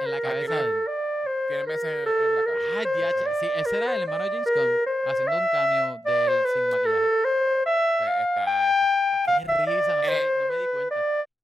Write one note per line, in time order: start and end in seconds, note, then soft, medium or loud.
0.06 0.47 A#4 medium
0.47 0.89 A4 medium
0.87 1.28 D5 medium
1.26 1.66 C5 medium
1.67 2.05 A#4 medium
2.06 2.47 A4 medium
2.46 2.85 A#4 medium
2.85 3.27 C5 medium
3.26 3.67 D5 medium
3.66 3.90 A#4 medium
3.88 4.07 C5 medium
4.08 4.46 D5 medium
4.46 4.86 A#4 loud
4.86 5.29 C5 medium
5.27 5.89 E5 loud
6.06 6.29 D5 loud
6.28 6.47 C5 loud
6.45 6.87 B4 loud
6.86 7.26 A4 loud
7.25 7.65 C5 loud
7.66 8.09 E5 loud
8.08 8.46 F5 medium
8.47 9.25 G5 loud
9.28 9.37 F5 loud
9.48 9.66 E5 loud
9.67 10.10 D5 loud
10.08 10.51 C5 loud
10.50 10.90 B4 medium
10.91 11.26 D5 loud